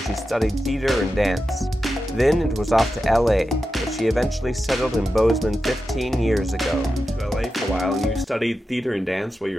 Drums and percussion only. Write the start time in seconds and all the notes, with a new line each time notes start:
0.06 kick, closed hi-hat, percussion blips
0.10 percussion blips
0.14 closed hi-hat, percussion blips
0.18 percussion blips
0.22 percussion blips
0.26 closed hi-hat, percussion blips
0.42 kick, closed hi-hat, percussion blips
0.50 closed hi-hat
0.57 closed hi-hat
0.65 closed hi-hat
0.89 kick, snare, closed hi-hat
1.25 closed hi-hat
1.37 kick, closed hi-hat
1.49 closed hi-hat, percussion blips
1.73 kick, closed hi-hat
1.84 snare, closed hi-hat
1.96 closed hi-hat, percussion blips
2.08 closed hi-hat
2.20 kick, closed hi-hat
2.32 closed hi-hat, percussion blips
2.44 kick
2.56 closed hi-hat
2.68 closed hi-hat
2.80 kick, snare, closed hi-hat
3.04 closed hi-hat, percussion blips
3.15 closed hi-hat
3.27 kick, closed hi-hat
3.39 closed hi-hat
3.51 closed hi-hat, percussion blips
3.63 closed hi-hat, percussion blips
3.75 kick, snare, closed hi-hat
3.87 closed hi-hat, percussion blips
3.99 closed hi-hat, percussion blips
4.11 kick, closed hi-hat
4.23 closed hi-hat, percussion blips
4.58 kick, closed hi-hat
4.64 closed hi-hat
4.70 snare
4.94 closed hi-hat
5.06 kick, closed hi-hat
5.18 closed hi-hat
5.30 closed hi-hat, percussion blips
5.42 closed hi-hat
5.54 closed hi-hat
5.65 snare, closed hi-hat
5.77 closed hi-hat
5.89 kick, closed hi-hat, percussion blips
6.01 closed hi-hat
6.13 closed hi-hat, percussion blips
6.37 kick, closed hi-hat
6.49 closed hi-hat
6.61 snare, closed hi-hat
6.73 kick
6.84 closed hi-hat, percussion blips
6.87 percussion blips
6.89 percussion blips
6.92 percussion blips
6.94 closed hi-hat, percussion blips
7.08 closed hi-hat
7.20 kick, closed hi-hat
7.24 kick
7.28 kick
7.32 kick, closed hi-hat, percussion blips
7.36 kick
7.40 kick, closed hi-hat, percussion blips
7.56 snare, closed hi-hat
7.62 percussion blips
7.68 kick, closed hi-hat
7.80 closed hi-hat
7.92 closed hi-hat
7.94 closed hi-hat
7.96 closed hi-hat
7.99 closed hi-hat
8.01 closed hi-hat
8.04 kick, closed hi-hat, percussion blips
8.15 closed hi-hat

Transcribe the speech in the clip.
she studied theater and dance. Then it was off to LA, but she eventually settled in Bozeman 15 years ago. You moved to LA for a while and you studied theater and dance while you